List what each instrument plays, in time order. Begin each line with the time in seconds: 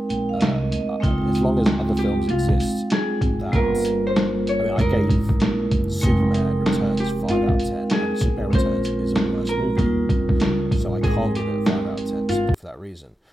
Already playing: vibraphone G#3 C4 D#4 A#4
0.09 upright bass A#1, vibraphone G5, closed hi-hat
0.29 vibraphone F5
0.40 upright bass C2, vibraphone D#5, snare, closed hi-hat
0.72 upright bass D2, vibraphone D#5, closed hi-hat
1.00 upright bass C#2, vibraphone G#3 C4 D#4 F4 G5, kick, closed hi-hat
1.35 closed hi-hat
1.66 snare, closed hi-hat
1.97 hollow-body jazz guitar G4, closed hi-hat
2.28 upright bass C2, hollow-body jazz guitar F4, closed hi-hat
2.49 kick
2.60 closed hi-hat
2.90 hollow-body jazz guitar G#4, snare, closed hi-hat
3.21 upright bass G#1, kick, closed hi-hat
3.52 upright bass G1, vibraphone G3 A#3 C#4 F4 A#4, hollow-body jazz guitar A#4, kick, closed hi-hat
3.85 closed hi-hat
4.07 hollow-body jazz guitar C5
4.16 snare, closed hi-hat
4.47 hollow-body jazz guitar C#5, closed hi-hat
4.76 upright bass F#1, vibraphone G#3 C#4 D#4 E4, kick, closed hi-hat
4.80 vibraphone A#4, hollow-body jazz guitar A#4
5.09 upright bass G#1, kick, closed hi-hat
5.29 kick
5.40 upright bass A#1, snare, closed hi-hat
5.71 upright bass F#1, kick, closed hi-hat
6.01 upright bass F1, vibraphone G#3 C4 D#4 A#4 G5, kick, closed hi-hat
6.34 closed hi-hat
6.66 snare, closed hi-hat
6.97 hollow-body jazz guitar G4, closed hi-hat
7.29 upright bass G1, hollow-body jazz guitar F4, closed hi-hat
7.49 kick
7.60 closed hi-hat
7.90 hollow-body jazz guitar G#4, snare, closed hi-hat
8.21 upright bass B1, kick, closed hi-hat
8.51 upright bass A#1, vibraphone G#3 C4 C#4 F4 A#4, kick, closed hi-hat
8.55 hollow-body jazz guitar C5
8.85 closed hi-hat
9.16 snare, closed hi-hat
9.47 hollow-body jazz guitar A#4, closed hi-hat
9.77 upright bass D#2, vibraphone G3 C#4 D#4 F4 A#4, kick, closed hi-hat
10.09 upright bass F2, kick, closed hi-hat
10.29 kick
10.40 upright bass C#2, snare, closed hi-hat
10.71 upright bass A1, kick, closed hi-hat
11.01 upright bass G#1, vibraphone G#3 C4 D#4 G5, hollow-body jazz guitar G#4, kick, closed hi-hat
11.05 vibraphone A#4
11.35 hollow-body jazz guitar G4, closed hi-hat
11.66 snare, closed hi-hat
11.97 closed hi-hat
12.29 upright bass G1, hollow-body jazz guitar F4, closed hi-hat
12.49 kick